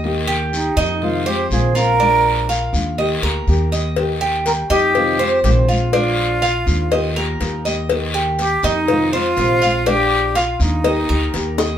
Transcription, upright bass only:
X:1
M:4/4
L:1/8
Q:1/4=122
K:Eb
V:1 name="Upright bass" clef=bass
E,,3 F,,3 B,,,2- | B,,,3 E,,2 D,, E,,2- | E,,3 F,,3 B,,,2- | B,,,3 E,,3 E,,2- |
E,,3 F,,3 B,,,2- | B,,,3 E,,2 D,, E,,2 |]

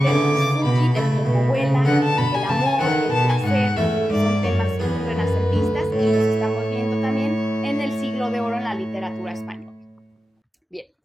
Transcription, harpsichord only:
X:1
M:6/8
L:1/8
Q:3/8=55
K:A
V:1 name="Harpsichord"
[B,EG]3 [A,EA]3 | [B,A]3 [B,A]3 | [A,CA]3 [B,DG]3 | [A,,A,EAe]6- |
[A,,A,EAe]6 |]
V:2 name="Harpsichord" clef=bass
D, C, B,, C, B,, C, | D, B,, C, ^D, B,, G,, | E,, G,, F,, E,, F,, D,, | z6 |
z6 |]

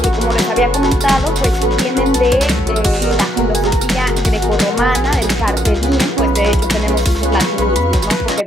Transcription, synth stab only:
X:1
M:4/4
L:1/16
Q:1/4=171
K:G#dor
V:1 name="Synth stab"
[CF=AB]2 [CFAB]4 [CFAB]3 [CFAB]4- [CFAB] [CFAB] z | z2 [CF=AB]4 [CFAB]4- [CFAB] z3 [CFA=e] z | z2 [B,FGA]4 [B,FGA]3 [B,FGa]4- [B,FGa] [B,FGA] z | z2 [B,FGA]4 [B,FGA]4- [B,FGA] [B,FGB]3 [CEGB]2- |
[CEGB]2 [CEGB]4 [CEGB]3 [CEGB]4- [CEGB] [CEGB] z | z2 [CEGB]4 [CEGB]4- [CEGB] z3 [CEGd] z |]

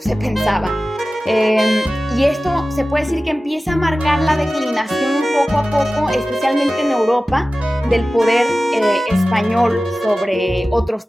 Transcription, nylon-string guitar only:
X:1
M:3/4
L:1/8
Q:"Swing" 1/4=100
K:F#
V:1 name="Nylon-string guitar"
G,2 [FG^B]2 [FGB]2 | C,2 C,2 [CEG]2 | D,2 [CDF]2 [CDF]2 | G,2 [FG^B]2 [FGB]2 |
C,2 [B,CE]2 [B,CE]2 | F,2 [EFA]2 [EFA]2 |]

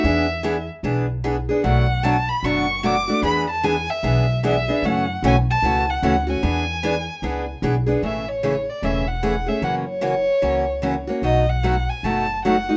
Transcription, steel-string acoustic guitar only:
X:1
M:4/4
L:1/8
Q:"Swing" 1/4=150
K:A
V:1 name="Steel-string acoustic guitar"
[E,B,DG] z [E,B,DG] z [E,B,DG] z [E,B,DG] [B,DG] | [B,,F,A,DF] z [B,,F,A,DF] z [B,,F,A,DF] z [B,,F,A,DF] [A,DF] | [E,B,DG] z [E,B,DG] z [E,B,DG] z [E,B,DG] [B,DG] | [C,E,A,CF] z [C,E,A,CF] z [C,E,A,CF] z [C,E,A,CF] [A,CF] |
[E,B,DG] z [E,B,DG] z [E,B,DG] z [E,B,DG] [B,DG] | [C,E,A,CG] z [C,E,A,CG] z [C,E,A,CG] z [C,E,A,CG] [A,CG] | [C,E,^A,CF] z [C,E,A,CF] z [C,E,A,CF] z [C,E,A,CF] [A,CF] | [B,,F,A,^DF] z [B,,F,A,DF] z [B,,F,A,DF] z [B,,F,A,DF] [A,DF] |]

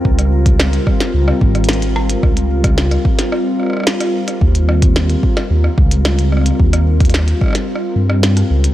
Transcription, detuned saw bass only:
X:1
M:4/4
L:1/8
Q:1/4=110
K:Dblyd
V:1 name="Detuned saw bass" clef=bass
D,,3 z D,, A,,,3 | D,,3 z4 z | E,,3 z E,, D,,3 | E,,3 z2 G,,2 D,, |]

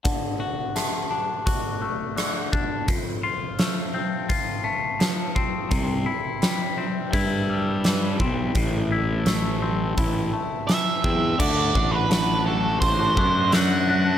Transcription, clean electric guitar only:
X:1
M:4/4
L:1/16
Q:1/4=85
K:Dmix
V:1 name="Clean electric guitar"
D,2 F2 A,2 D2 F2 A,2 D,2 D2 | =F,,2 =F2 A,2 C2 F2 A,2 =F,2 C2 | C,2 E2 G,2 C2 E2 G,2 E,2 C2 | A,,2 E2 A,2 C2 E2 A,2 E,2 C2 |
[D,A,DF] [A,DF] [D,A,DF]2 [D,A,DF]2 [D,A,DF] [A,DF]2 [A,DF] [D,A,DF] [A,DF] [D,A,DF]2 [D,A,DF] [A,DF] |]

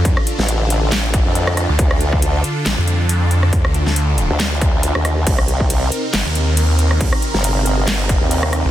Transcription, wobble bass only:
X:1
M:4/4
L:1/16
Q:"Swing 16ths" 1/4=138
K:Dphr
V:1 name="Wobble bass" clef=bass
z3 A,,,8 F,,4 z | D,,6 z2 A,,, z6 z | z6 z D,,6 E,,3 | C,,6 z2 G,,, z6 z |
z3 G,,,8 E,,4 z |]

